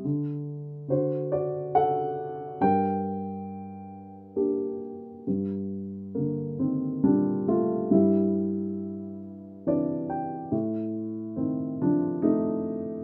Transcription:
<<
  \new Staff \with { instrumentName = "Upright piano" } { \time 3/4 \key g \minor \tempo 4 = 69 r4 <fis' c''>8 <fis' d''>8 <a' fis''>4 | <bes' g''>2~ <bes' g''>8 r8 | r4 <d bes>8 <ees c'>8 <g d'>8 <a f'>8 | <g e'>4. r8 d''8 g''8 |
r4 <ees c'>8 <f d'>8 <a ees'>4 | }
  \new Staff \with { instrumentName = "Upright piano" } { \clef bass \time 3/4 \key g \minor d4 d2 | g,2 <bes d' g'>4 | g,2 bes,4 | g,2 <e c' d'>4 |
a,2 c'4 | }
>>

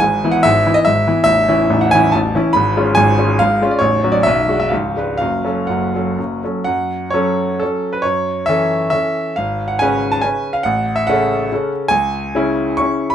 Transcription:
<<
  \new Staff \with { instrumentName = "Grand piano" } { \time 3/4 \key e \major \tempo 4 = 138 gis''8. fis''16 e''8. dis''16 e''4 | \key fis \minor e''4~ e''16 fis''16 gis''8 a''4 | b''4 gis''4 eis''8. d''16 | cis''8. d''16 e''8. e''16 eis''4 |
eis''4 fis''4. r8 | fis''4 cis''4 a'8. b'16 | cis''4 e''4 e''4 | eis''8. fis''16 gis''8. a''16 gis''8. eis''16 |
fis''8. e''16 fis''4. r8 | \key cis \minor gis''2 cis'''8. b''16 | }
  \new Staff \with { instrumentName = "Grand piano" } { \clef bass \time 3/4 \key e \major <gis,, gis,>8 <e b e'>8 <gis,, gis,>8 <e b e'>8 <gis,, gis,>8 <e b e'>8 | \key fis \minor <a,,, a,,>8 <e cis' e'>8 <a,,, a,,>8 <e cis' e'>8 <a,,, a,,>8 <e cis' e'>8 | <gis,, gis,>8 <gis cis' eis'>8 <gis,, gis,>8 <gis cis' eis'>8 <gis,, gis,>8 <gis cis' eis'>8 | <a,,, a,,>8 <fis cis' fis'>8 <b,,, b,,>8 <gis d' fis'>8 <cis,, cis,>8 <gis d' b'>8 |
<fis,, fis,>8 <fis cis' a'>8 <fis,, fis,>8 <fis cis' a'>8 <fis,, fis,>8 <fis cis' a'>8 | fis,4 <fis cis' a'>4 <fis cis'>4 | fis,4 <e cis' a'>4 <e cis' a'>4 | gis,,4 <cis cis' b'>4 <cis cis' b'>4 |
a,,4 <cis cis' a'>4 <cis cis' a'>4 | \key cis \minor cis,4 <cis cis' e'>4 <cis cis' e'>4 | }
>>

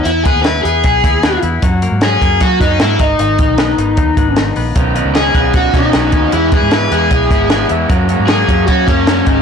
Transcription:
<<
  \new Staff \with { instrumentName = "Lead electric guitar" } { \time 4/4 \key fis \mixolydian \tempo 4 = 153 e'8 gis'8 b'8 gis'2 r8 | r4 gis'4 fis'8 dis'8 e'8 dis'8~ | dis'2. r4 | r4 gis'4 fis'8 dis'4. |
e'8 gis'8 b'8 gis'2 r8 | r4 gis'4 fis'8 cis'4. | }
  \new Staff \with { instrumentName = "Clean electric guitar" } { \time 4/4 \key fis \mixolydian r8 b8 e'8 b8 gis'8 e'8 b8 e'8 | fis8 ais8 cis'8 ais8 fis'8 b16 cis'16 ais8 dis8 | dis8 dis8 b8 dis8 dis'8 b8 dis8 b8 | dis8 b8 cis'8 b8 fis'8 cis'8 b8 cis'8 |
e8 b8 e'8 b8 gis'8 e'8 b8 e'8 | fis8 fis8 ais8 fis8 cis'8 ais8 fis8 dis8 | }
  \new Staff \with { instrumentName = "Overdriven electric guitar" } { \time 4/4 \key fis \mixolydian r1 | r1 | r1 | <b, dis fis cis' dis'>8 <fis cis' dis'>8 <b, dis fis cis' dis'>8 <fis cis' dis'>8 <dis fis cis' dis'>8 <fis cis' dis'>8 <b, dis fis cis' dis'>8 <fis cis' dis'>8 |
<e gis b e'>8 <gis b e'>8 <e gis b e'>8 <gis b e'>8 <e gis b e'>8 <gis b e'>8 <e gis b e'>8 <gis b e'>8 | <fis, cis fis ais cis'>8 <fis ais cis'>8 <fis, cis fis ais cis'>8 <fis ais cis'>8 <cis fis ais cis'>8 <fis ais cis'>8 <fis, cis fis ais cis'>8 <gis b dis'>8 | }
  \new Staff \with { instrumentName = "Fingered electric bass" } { \clef bass \time 4/4 \key fis \mixolydian e,8. dis,8. e,8 b,,8 dis,4 e,8 | fis,8. gis,8. fis,8 fis8 fis,8 gis,8 gis,,8 | gis,,8. b,,8. gis,,8 dis,8 gis,,4 ais,,8 | b,,8. cis,8. b,,4 b,8 b,,8 dis,8 |
e,8. gis,8. e,8 b,,8 gis,,4 e,8 | fis,8. gis,8. fis,8 fis8 fis,4 gis,,8 | }
  \new DrumStaff \with { instrumentName = "Drums" } \drummode { \time 4/4 hh8 <hh bd>8 <hh sn>8 hh8 <hh bd>8 <hh bd>8 <hh sn>8 hh8 | <hh bd>8 hh8 <hh sn>8 <hh bd>8 <hh bd>8 <hh bd>8 <hh sn>8 <hh bd>8 | hh8 <hh bd>8 <hh sn>8 hh8 <hh bd>8 <hh bd>8 <hh sn>8 hho8 | <hh bd>8 hh8 <hh sn>8 <hh bd>8 <hh bd>8 <hh bd>8 <hh sn>8 <hh bd>8 |
hh8 <hh bd>8 <hh sn>8 hh8 <hh bd>8 <hh bd>8 <hh sn>8 hh8 | <hh bd>8 hh8 <hh sn>8 <hh bd>8 <hh bd>8 <hh bd>8 <hh sn>8 <hh bd>8 | }
>>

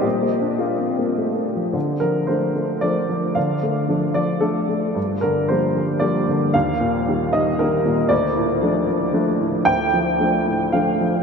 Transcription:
<<
  \new Staff \with { instrumentName = "Upright piano" } { \time 3/4 \key d \phrygian \tempo 4 = 113 g'4 f'4. r8 | r8 bes'8 c''4 d''4 | f''4. d''8 a'4 | r8 bes'8 c''4 d''4 |
f''4. ees''8 bes'4 | d''2. | g''2 f''4 | }
  \new Staff \with { instrumentName = "Upright piano" } { \clef bass \time 3/4 \key d \phrygian \tuplet 3/2 { bes,8 bes8 d'8 bes8 c'8 bes8 a8 bes8 f8 } | d8 f8 <f a d'>8 a8 <f a d'>8 f8 | d8 a8 <f a d'>8 f8 <f a d'>8 a8 | g,8 d8 <f g bes>8 f8 <f g bes>8 d8 |
ees,8 bes,8 <ees g bes>8 ees8 <ees g bes>8 bes,8 | d,8 a,8 <f a d'>8 f8 <f a d'>8 a,8 | d,8 f8 <f a d'>8 a,8 <f a d'>8 f8 | }
>>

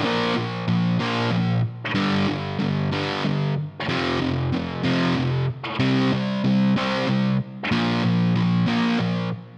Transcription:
\new Staff \with { instrumentName = "Distorted electric guitar" } { \clef bass \time 6/8 \key bes \lydian \tempo 4. = 63 <bes, f bes>8 <bes, f>8 <bes, f>8 <bes, f bes>8 <bes, f>8 r8 | <g, d g>8 <g, d>8 <g, d>8 <g, d g>8 <g, d>8 r8 | <f, c f>8 <f, c>8 <f, c>8 <f, c f>8 <f, c>8 r8 | <c g c'>8 <c g>8 <c g>8 <c g c'>8 <c g>8 r8 |
<bes, f bes>8 <bes, f>8 <bes, f>8 <bes, f bes>8 <bes, f>8 r8 | }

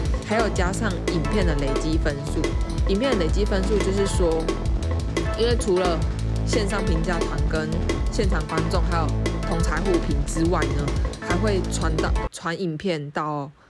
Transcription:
<<
  \new Staff \with { instrumentName = "Synth stab" } { \time 4/4 \key c \mixolydian \tempo 4 = 176 r8. <a e' a'>16 r2 r8 <a e' a'>8~ | <a e' a'>8. <a e' a'>16 r2. | r8. <a e' a'>16 r2 r8 <a e' a'>8~ | <a e' a'>8. r2 r8 <a e' a'>16 r8 |
r8. <a e' a'>16 r2 r8 <a e' a'>8~ | <a e' a'>8. <a e' a'>16 r2. | r8. <a e' a'>16 r2 r8 <a e' a'>8~ | <a e' a'>8. <a e' a'>16 r2. |
r8. <a e' a'>16 r2 r8 <a e' a'>8 | }
  \new Staff \with { instrumentName = "Analog synth pad" } { \clef bass \time 4/4 \key c \mixolydian << { e'1~ | e'1~ | e'1~ | e'1 |
a1~ | a1~ | a1~ | a1 |
e'1 | } \\ { <a, e>1~ | <a, e>1~ | <a, e>1~ | <a, e>1~ |
<a, e>1~ | <a, e>1~ | <a, e>1~ | <a, e>1 |
<a, e>1 | } >> }
  \new Staff \with { instrumentName = "Detuned saw bass" } { \clef bass \time 4/4 \key c \mixolydian a,,8 r8 a,,4 a,,4. e,,8~ | e,,2 r8 e,,4. | a,,8 r8 a,,4 a,,4. e,,8~ | e,,2 e,8 a,,8 a,,8 a,,8 |
a,,8 r8 a,,4 a,,4. e,,8~ | e,,2 r8 e,,4. | a,,8 r8 a,,4 a,,4. e,,8~ | e,,2 e,,8 a,,4. |
a,,8 r8 a,,4 a,,4. e,,8 | }
  \new DrumStaff \with { instrumentName = "Drums" } \drummode { \time 4/4 <cymc hh bd cymr tamb>16 <ss sn>16 <hh cymr>16 <sn tamb>16 <hh cymr sn tamb>16 <ss sn>16 <hh bd cymr sn tamb>16 sn16 <hh cymr tamb>16 sn16 <hh cymr>8 <hh cymr sn tamb>16 ss16 <hh cymr>16 <ss tamb>16 | <hh bd cymr tamb>16 <ss sn>16 <hh cymr>16 tamb16 <hh cymr sn tamb>8 <hh bd cymr tamb>16 sn16 <hh cymr tamb>16 sn16 <hh cymr>16 sn16 <hh hho sn tamb>16 bd16 hh16 tamb16 | <hh bd cymr tamb>16 <ss sn>16 <hh cymr>16 <sn tamb>16 <hh cymr sn tamb>16 <ss sn>16 <hh bd cymr sn tamb>16 sn16 <hh cymr tamb>16 sn16 <hh cymr sn>16 <cymr sn>32 <cymr sn>32 <hh cymr sn tamb>16 ss16 <hh cymr>16 <ss tamb>16 | <hh bd cymr tamb>16 <ss sn>16 <hh cymr tamb>16 tamb16 <hh cymr sn tamb>16 ss16 <hh bd cymr tamb>16 sn16 <hh cymr tamb>16 <ss sn>16 <hh bd cymr tamb>16 sn16 <hh hho sn tamb>16 bd16 <hh cymr>16 tamb16 |
<hh bd cymr tamb>16 <ss sn>16 <hh cymr>16 <sn tamb>16 <hh cymr sn tamb>16 <ss sn>16 <hh bd cymr sn tamb>16 sn16 <hh cymr tamb>16 sn16 <hh cymr>8 <hh cymr sn tamb>16 ss16 <hh cymr>16 <ss tamb>16 | <hh bd cymr tamb>16 <ss sn>16 <hh cymr>16 tamb16 <hh cymr sn tamb>8 <hh bd cymr tamb>16 sn16 <hh cymr tamb>16 sn16 <hh cymr>16 sn16 <hh hho sn tamb>16 bd16 hh16 tamb16 | <hh bd cymr tamb>16 <ss sn>16 <hh cymr>16 <sn tamb>16 <hh cymr sn tamb>16 <ss sn>16 <hh bd cymr sn tamb>16 sn16 <hh cymr tamb>16 sn16 <hh cymr>8 <hh cymr sn tamb>16 ss16 <hh cymr>16 <ss tamb>16 | <hh bd cymr tamb>16 <ss sn>16 <hh cymr sn tamb>16 <cymr sn tamb>16 <hh cymr sn tamb>16 <cymr ss sn>16 <hh bd cymr tamb>16 sn16 <hh cymr tamb>16 <ss sn>16 <hh bd cymr tamb>16 sn16 <hh cymr sn tamb>16 <bd sn>16 <hh cymr tamb toml>16 <hho sn tamb>16 |
<hh bd cymr>16 <ss sn>16 <hh cymr tamb>16 sn16 <hh cymr sn>16 <ss sn>16 <hh cymr sn tamb>16 <sn tamb>16 <hh cymr>16 sn16 <hh bd cymr tamb>16 tamb16 <hh cymr sn>16 <bd ss>16 <hh cymr tamb>16 ss16 | }
>>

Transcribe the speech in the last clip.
还有加上影片的累积分数。影片的累积分数就是说，因为除了线上评价团跟现场观众还有同侪互评之外呢，还会传到传影片到